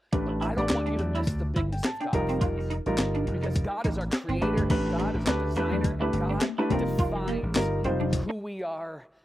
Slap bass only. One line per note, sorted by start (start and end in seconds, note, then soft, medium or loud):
0.13 0.50 A1 medium
0.57 0.68 A1 medium
0.70 0.94 D2 medium
0.99 1.22 E2 medium
1.27 1.51 D2 medium
1.56 1.79 G1 medium
2.13 2.36 F1 medium
2.41 2.78 F1 loud
2.86 2.97 A1 medium
2.99 3.22 G1 medium
3.27 3.64 F1 medium
3.85 4.08 A1 loud
4.28 4.39 G1 medium
4.41 4.54 A1 medium
4.57 4.68 G1 medium
4.70 5.07 A1 loud
5.15 5.25 A1 medium
5.27 5.56 D2 medium
5.56 5.84 E2 medium
5.84 6.08 D2 loud
6.13 6.37 G1 medium
6.70 6.94 F1 medium
6.99 7.35 F1 loud
7.43 7.53 A1 medium
7.56 7.79 G1 medium
7.84 8.21 F1 medium